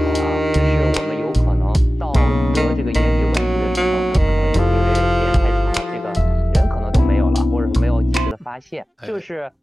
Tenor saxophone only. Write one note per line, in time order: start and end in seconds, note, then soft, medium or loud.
0.00 1.76 D#3 medium
2.16 2.53 C#3 medium
2.57 2.73 D#3 medium
2.95 3.38 D#3 medium
3.36 3.75 F#3 medium
3.77 4.19 F#3 medium
4.17 4.60 D#3 medium
4.58 6.56 F3 medium